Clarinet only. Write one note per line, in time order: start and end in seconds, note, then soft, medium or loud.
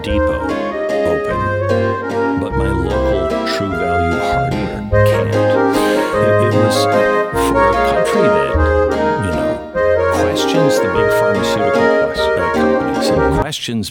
0.09 0.38 D#4 medium
0.42 0.50 C#4 medium
0.51 0.70 F4 medium
0.73 0.89 G4 medium
0.92 1.28 G#4 medium
1.32 1.59 F4 medium
1.62 1.70 F4 medium
1.71 1.99 F4 medium
2.04 2.11 C#4 medium
2.13 2.40 C#4 medium
2.51 2.79 E4 medium
2.83 2.91 C4 medium
2.92 3.11 E4 medium
3.12 3.30 G4 medium
3.31 3.68 G4 medium
3.72 4.48 G#4 medium
4.92 5.12 G#4 medium
5.12 5.21 F4 medium
5.33 5.52 D#4 medium
5.53 5.71 C#4 medium
5.72 5.92 D#4 medium
5.94 6.12 F4 medium
6.13 6.50 G#4 medium
6.52 6.71 D#4 medium
6.75 6.92 G#4 medium
6.93 7.21 G#4 medium
7.34 7.53 C#4 medium
7.55 7.72 F4 medium
7.74 7.93 G#4 medium
7.96 8.04 G4 medium
8.06 8.13 F4 medium
8.15 8.43 G#4 medium
8.47 8.54 F4 medium
8.54 8.82 D#4 medium
8.86 8.94 C#4 medium
8.96 9.52 D#4 medium
9.77 9.95 G#4 medium
9.97 10.14 F4 medium
10.16 10.30 D#4 medium
10.31 10.36 D#4 soft
10.40 10.56 C#4 medium
10.59 10.77 D#4 medium
10.79 10.95 F4 medium
10.97 11.33 G#4 medium
11.38 11.56 F4 medium
11.59 11.75 G#4 medium
11.77 12.04 G#4 medium
12.17 12.35 G4 medium
12.37 12.54 F4 medium
12.57 12.75 D#4 medium
12.77 12.94 C#4 medium
12.96 12.99 D#4 medium
12.96 13.04 F4 medium
13.05 13.15 D#4 medium
13.16 13.32 C#4 medium
13.33 13.42 C4 medium